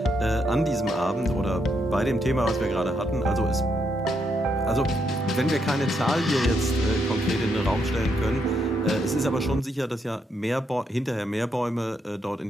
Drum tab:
CC |----------------|----------------|x---------------|
SD |----r-------r---|----r---oooooooo|----o-------o---|
FT |o-----o-o--o---o|o-----o---------|o-----o-o------o|
BD |o-----o-o-------|--------o-------|o-----o-o-------|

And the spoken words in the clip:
äh, an diesem Abend oder bei dem Thema, was wir gerade hatten. Also es also wenn wir keine Zahl hier jetzt äh, konkret in den Raum stellen können, äh, es ist aber schon sicher, dass ja mehr hinterher mehr Bäume äh, dort in